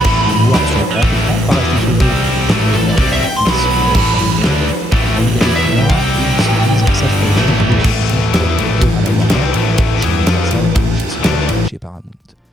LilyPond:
<<
  \new Staff \with { instrumentName = "Lead electric guitar" } { \time 4/4 \key a \minor \tempo 4 = 123 b''2 r2 | r4. a'16 d''8 e''16 g''16 c'''16 b''4~ | b''2 r4 d''16 e''8 g''16 | g''2 r2 |
r1 | r1 | }
  \new Staff \with { instrumentName = "Distorted electric guitar" } { \clef bass \time 4/4 \key a \minor <a, e a>8 <a, e>8 <d a d'>8 r8 <a, e a>8 <a, e>8 <e b e'>8 <a, e>8 | <c g c'>4 <a, e a>8 <a, e>8 <c g c'>8 r8 <b, fis b>4 | <a, e a>8 <a, e>8 <d a d'>8 r8 <a, e a>8 <a, e>8 <e b e'>8 <a, e>8 | <c g c'>4 <a, e a>8 <a, e>8 <g, d g>4 <a, e a>4 |
<a, e a>4 <e b e'>8 <a, e a>8 <a, e>8 <a, e>8 <c g c'>8 <a, e a>8~ | <a, e a>8 <e b e'>8 <f c' f'>8 <a, e>8 <a, e>8 r8 <d a d'>8 <a, e>8 | }
  \new Staff \with { instrumentName = "Distorted electric guitar" } { \clef bass \time 4/4 \key a \minor <a, e a>8 <a, e>8 <d a d'>8 r8 <a, e a>8 <a, e>8 <e b e'>8 <a, e>8 | <c g c'>4 <a, e a>8 <a, e>8 <c g c'>8 r8 <b, fis b>4 | <a, e a>8 <a, e>8 <d a d'>8 r8 <a, e a>8 <a, e>8 <e b e'>8 <a, e>8 | <c g c'>4 <a, e a>8 <a, e>8 <g, d g>4 <a, e a>4 |
r1 | r1 | }
  \new Staff \with { instrumentName = "Picked electric bass" } { \clef bass \time 4/4 \key a \minor a,,8 a,,8 d,8 r8 a,,8 a,,8 e,8 a,,8 | c,4 a,,8 a,,8 c,8 r8 b,,4 | a,,8 a,,8 d,8 r8 a,,8 a,,8 e,8 a,,8 | c,4 a,,8 a,,8 g,,4 a,,4 |
a,,4 e,8 a,,8 a,,8 a,,8 c,8 a,,8~ | a,,8 e,8 f,8 a,,8 a,,8 r8 d,8 a,,8 | }
  \new DrumStaff \with { instrumentName = "Drums" } \drummode { \time 4/4 <cymc bd>8 hho8 <hho sn>8 hho8 <hho bd>16 sn16 hho8 <hho sn>8 hho8 | <hho bd>8 hho8 <hho sn>8 hho8 <hho bd>16 sn16 hho8 <hho sn>8 hho8 | <cymc bd>8 hho8 <hho sn>8 hho8 <hho bd>16 sn16 hho8 <hho sn>8 hho8 | <hho bd>8 hho8 <hho sn>8 hho8 <hho bd>8 hho8 sn16 tommh16 toml16 tomfh16 |
<cymc bd>8 cymr8 <cymr sn>8 cymr8 <bd cymr>8 cymr16 sn16 <cymr sn>8 cymr8 | <bd cymr>8 cymr8 <cymr sn>8 cymr8 <bd cymr>8 cymr8 <cymr sn>8 cymr8 | }
>>